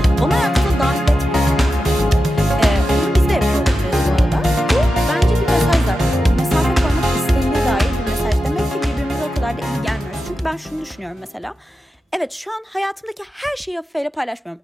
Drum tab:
HH |xxoxxxoxxxoxxxox|xxoxxooxxxoxxxox|xxoxxxoxxxoxxxox|xxoxxooxxxoxxxox|
CP |----x-------x---|----x-------x---|----x-------x---|----x-------x---|
SD |----o-------o---|----o-------o---|----o-------o---|----o-------o---|
T1 |-oo--------o--o-|-oo-------------|-oo--------o--o-|-oo-------------|
BD |o---oo--o---o---|o---oo--o---o---|o---oo--o---o---|o---oo--o---o---|

HH |xxoxxxoxxxoxxxox|xxoxxooxxxoxxxox|
CP |----x-------x---|----x-------x---|
SD |----o-------o---|----o-------o---|
T1 |-oo--------o--o-|-oo------o------|
BD |o---oo--o---o---|o---oo--o---o---|